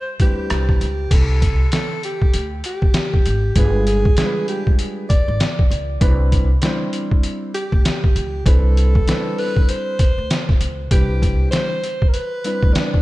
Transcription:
Already playing: alto saxophone C5
0.19 upright bass D2, grand piano G3 C4 D4 E4 B4, alto saxophone G4, kick, closed hi-hat
0.50 upright bass C2, cross-stick, closed hi-hat
0.69 kick, cross-stick
0.80 upright bass C#2, closed hi-hat
1.11 upright bass C2, alto saxophone A4, kick, closed hi-hat, crash
1.42 kick, closed hi-hat
1.72 alto saxophone A4, snare, closed hi-hat
2.03 alto saxophone G4, closed hi-hat
2.22 kick
2.34 upright bass D2, closed hi-hat
2.64 alto saxophone G4, closed hi-hat
2.82 kick
2.94 snare, closed hi-hat
3.14 kick
3.26 upright bass G#1, closed hi-hat
3.56 upright bass G1, grand piano G3 G#3 D4 F4 B4, alto saxophone G#4, kick, closed hi-hat
3.87 alto saxophone G#4, closed hi-hat
4.05 kick
4.17 grand piano G3 G#3 D4 F4 G#4, alto saxophone G#4, snare, closed hi-hat
4.26 grand piano B4
4.48 alto saxophone G4, closed hi-hat
4.67 kick
4.79 closed hi-hat
5.09 alto saxophone D5, kick, closed hi-hat
5.28 upright bass G#1
5.40 snare, closed hi-hat
5.59 kick
5.70 upright bass C#2, closed hi-hat
6.00 upright bass C2, grand piano G3 C4 D4 E4 B4, kick, closed hi-hat
6.32 kick, closed hi-hat
6.62 grand piano G3 C4 D4 E4 C5, snare, closed hi-hat
6.93 closed hi-hat
7.11 kick
7.23 closed hi-hat
7.54 alto saxophone G4, closed hi-hat
7.72 upright bass D2, kick
7.85 snare, closed hi-hat
8.04 kick
8.16 upright bass C#2, closed hi-hat
8.45 upright bass C2, grand piano G3 C4 D4 E4 B4, alto saxophone A4, kick, closed hi-hat
8.77 closed hi-hat
8.95 kick
9.06 grand piano G3 C4 D4 E4 B4, snare, closed hi-hat
9.38 alto saxophone B4, open hi-hat
9.56 kick
9.69 alto saxophone C5, closed hi-hat
9.99 kick, closed hi-hat
10.18 upright bass D2
10.30 snare, closed hi-hat
10.49 kick, snare
10.60 upright bass C#2, closed hi-hat
10.91 upright bass C2, grand piano G3 C4 D4 E4 B4, alto saxophone G4, kick, closed hi-hat
11.22 kick, closed hi-hat
11.51 alto saxophone C5, snare, closed hi-hat
11.84 closed hi-hat
12.02 kick
12.09 alto saxophone A#4
12.13 alto saxophone B4, closed hi-hat
12.44 grand piano G3 C4 D4 E4 B4, closed hi-hat
12.63 upright bass D2, kick
12.74 alto saxophone D4, snare, closed hi-hat
12.94 kick

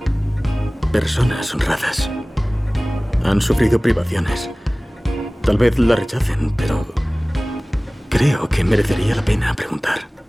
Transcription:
0.06 fingered electric bass G#1, kick
0.45 fingered electric bass G#1, clean electric guitar C4 D#4 G#4, kick, closed hi-hat
0.83 fingered electric bass D#2, kick, cross-stick
1.21 clean electric guitar C4 D#4 G#4, kick, closed hi-hat
1.59 kick
1.98 clean electric guitar C4 D#4 G#4, kick, closed hi-hat
2.22 muted clean electric guitar stroke
2.37 fingered electric bass G#1, kick, cross-stick
2.75 clean electric guitar C4 D#4 G#4, kick, closed hi-hat
3.13 fingered electric bass A#1, kick
3.52 fingered electric bass C#2, clean electric guitar C#4 F4 A#4, kick, closed hi-hat
3.90 fingered electric bass F2, kick, cross-stick
4.28 clean electric guitar C#4 F4 A#4, kick, closed hi-hat
4.66 kick
5.05 clean electric guitar C#4 F4 A#4, kick, closed hi-hat
5.28 muted clean electric guitar stroke
5.44 fingered electric bass A#1, kick, cross-stick
5.82 clean electric guitar C#4 F4 A#4, kick, closed hi-hat
6.20 fingered electric bass G#1, kick
6.58 fingered electric bass G#1, clean electric guitar C4 D#4 G#4, kick, closed hi-hat
6.97 fingered electric bass D#2, kick, cross-stick
7.35 clean electric guitar C4 D#4 G#4, kick, closed hi-hat
7.73 kick
8.12 clean electric guitar C4 D#4 G#4, kick, closed hi-hat
8.35 muted clean electric guitar stroke
8.51 fingered electric bass G#1, kick
8.73 snare
8.89 clean electric guitar C4 D#4 G#4, snare
9.12 muted clean electric guitar stroke, snare
9.27 fingered electric bass A#1, kick, hi-hat pedal

